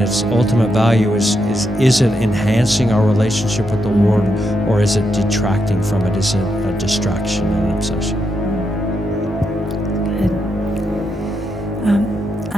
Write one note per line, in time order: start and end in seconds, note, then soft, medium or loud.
0.00 12.52 G#1 medium
0.00 12.52 G#2 medium
0.00 2.07 G3 medium
0.00 12.52 E4 medium
0.00 3.66 B4 medium
0.00 12.52 E5 medium
2.07 12.52 G#3 medium
5.17 12.52 C#5 medium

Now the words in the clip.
its ultimate value is, is is it enhancing our relationship with the mm. Lord or is it detracting from it? Is it a distraction and an obsession? Mm. Good. Um, uh,